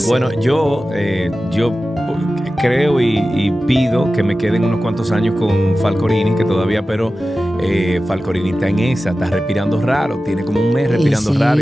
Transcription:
\new Staff \with { instrumentName = "Nylon-string guitar" } { \time 3/4 \key d \minor \tempo 4 = 98 << { bes'4 a'4 e''4 | f''4 g''4 f''4 | e''4. d''8 r4 | bes'4 a'4 e'4 |
f'2 r4 | d''4 a'4 bes'4 | } \\ { a,16 e16 e'16 cis'8 e16 e'16 cis'16 a16 e16 e'16 cis'16 | d16 f16 f'16 d'8 f16 f'16 d'16 f16 d'16 f'16 d'16 | bes,16 f16 f'16 d'8 f16 f'16 d'16 bes16 f16 f'16 d'16 | g,16 e16 e'16 d'16 a,16 f16 f'16 d'16 g,16 a16 g16 cis'16 |
f,16 a16 f16 d'8 a16 f16 d'16 f16 a16 f16 d'16 | d8 <f d'>4 <f d'>4 <f d'>8 | } >> }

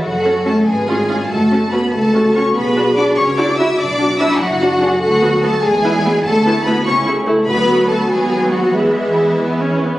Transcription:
<<
  \new Staff \with { instrumentName = "Violin section" } { \time 6/8 \key fis \minor \tempo 4. = 97 fis''4 a''8 gis''4. | a''4 b''8 a''4 cis'''8 | b''4 d'''8 cis'''8 d'''8 e'''8 | d'''4 e'''8 fis''4. |
\key e \mixolydian fis''4 a''8 gis''4. | a''4 b''8 cis'''8 r4 | b''4 a''8 gis''4 fis''8 | e''2~ e''8 r8 | }
  \new Staff \with { instrumentName = "Violin section" } { \time 6/8 \key fis \minor fis'4 a'8 gis'4. | a'4 b'8 a'4 cis''8 | b'4 d''8 cis''8 d''8 e''8 | d''4 e''8 fis'4. |
\key e \mixolydian fis'4 a'8 gis'4. | a'4 b'8 cis''8 r4 | b'4 a'8 gis'4 fis'8 | e'2~ e'8 r8 | }
  \new Staff \with { instrumentName = "French horn section" } { \time 6/8 \key fis \minor a'4. b'8 gis'8 eis'8 | fis'4. a'4. | gis'4. fis'4. | d'4. e'8 fis'8 gis'8 |
\key e \mixolydian a'4. gis'8 e'8 gis'8 | fis'4. e'8 gis'8 a'8 | fis'2. | gis'2~ gis'16 r8. | }
  \new Staff \with { instrumentName = "Viola section" } { \time 6/8 \key fis \minor r8 <cis' a'>8 <cis' a'>8 r8 <cis' eis'>8 <cis' eis'>8 | r8 <cis' fis'>8 <cis' fis'>8 r8 <cis' fis'>8 <cis' fis'>8 | r8 <d' fis'>8 <d' fis'>8 r8 <e' fis'>8 <e' fis'>8 | r8 <d' fis'>8 <d' fis'>8 r8 <d' fis'>8 <d' fis'>8 |
\key e \mixolydian r8 <b fis'>8 <b fis'>8 r8 <b e'>8 <b e'>8 | r8 <b e'>8 <b e'>8 r8 <a e'>8 <a e'>8 | <fis b>4. <fis b>4. | <gis b>4. b8 cis'8 b8 | }
  \new Staff \with { instrumentName = "Cello section" } { \time 6/8 \key fis \minor fis4 a8 gis4. | a4 b8 a4 cis'8 | b4 d'8 cis'8 d'8 e'8 | d'4 e'8 fis4. |
\key e \mixolydian fis4 a8 gis4. | a4 b8 cis'8 r4 | b4 a8 gis4 fis8 | e2~ e8 r8 | }
  \new Staff \with { instrumentName = "Double bass section" } { \clef bass \time 6/8 \key fis \minor fis,,4. gis,,4. | fis,,4. cis,4. | b,,4. cis,4. | b,,4. fis,,4. |
\key e \mixolydian d,4. e,4. | d,4. cis,4. | d,4. dis,4. | e,2~ e,8 r8 | }
>>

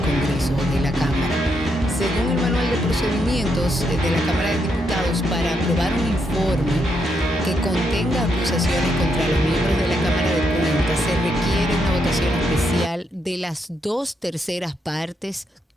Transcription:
<<
  \new Staff \with { instrumentName = "Overdriven electric guitar" } { \clef bass \time 4/4 \key bes \major \tempo 4 = 167 <f, c f>8 <f, c>8 <f, c>8 <f, c>8 <f, c>8 <f, c>8 <f, c f>8 <ees bes ees'>8 | <ees bes ees'>8 <ees bes>8 <ees bes>8 <bes, f bes>8 <bes, f>8 <bes, f>8 <bes, f bes>8 <bes, f>8 | <f, c f>8 <f, c>8 <f, c>8 <f, c>8 <f, c>8 <f, c>8 <f, c f>8 <ees bes ees'>8 | <ees bes ees'>8 <ees bes>8 <ees bes>8 <bes, f bes>8 <bes, f>8 <bes, f>8 <bes, f bes>8 <bes, f>8 |
<f, c f>8 <f, c>8 <f, c>8 <f, c>8 <f, c>8 <f, c>8 <f, c f>8 <ees bes ees'>8 | <ees bes ees'>8 <ees bes>8 <ees bes>8 <bes, f bes>8 <bes, f>8 <bes, f>8 <bes, f bes>8 <bes, f>8 | \key bes \lydian <f, c f>4. <bes, f bes>2~ <bes, f bes>8 | <ees bes ees'>2 <bes, f bes>2 |
<f, c f>4. <bes, f bes>2~ <bes, f bes>8 | }
  \new Staff \with { instrumentName = "Analog synth bass" } { \clef bass \time 4/4 \key bes \major f,,8 c,8 f,,8 f,,8 f,,8 f,,8 f,,8 ees,8 | ees,8 ees,8 c,8 bes,,8 bes,,8 bes,,8 bes,,8 ees,8 | f,,8 c,8 f,,8 f,,8 f,,8 f,,8 f,8 ees,8 | ees,8 ees,8 ees,8 bes,,8 bes,,8 bes,,8 bes,,8 ees,8 |
f,,8 c,8 f,,8 f,,8 f,,8 f,,8 f,,8 ees,8 | ees,8 ees,8 ees,8 bes,,8 bes,,8 bes,,8 bes,,8 ees,8 | \key bes \lydian f,,8 f,,8 f,,8 f,,8 c,8 f,,8 d,4 | ees,8 ees,8 ees,4 bes,,8 bes,,8 bes,,8 e,,8 |
f,,8 f,,8 f,,8 f,,8 c,8 f,,8 e,4 | }
  \new DrumStaff \with { instrumentName = "Drums" } \drummode { \time 4/4 <hho bd>8 sn8 <hho bd>8 sn8 <hho bd>8 sn8 <hho bd>8 sn8 | <hho bd>8 sn8 <hho bd>8 sn8 <hho bd>8 sn8 <hho bd>8 sn8 | <hho bd>8 sn8 <hho bd>8 sn8 <hho bd>8 sn8 <hho bd>8 sn8 | <hho bd>8 sn8 <hho bd>8 sn8 <hho bd>8 sn8 <hho bd>8 sn8 |
<hho bd>8 sn8 <hho bd>8 sn8 <hho bd>8 sn8 <hho bd>8 sn8 | <hho bd>8 sn8 <hho bd>8 sn8 <hho bd>8 sn8 <hho bd>8 sn8 | <cymc bd>8 sn8 <cymc bd>8 sn8 <cymc bd>8 sn8 <cymc bd>8 sn8 | <cymc bd>8 sn8 <cymc bd>8 sn8 <cymc bd>8 sn8 <cymc bd>8 sn8 |
<cymc bd>8 sn8 <cymc bd>8 sn8 <cymc bd>8 sn8 <cymc bd>8 sn8 | }
>>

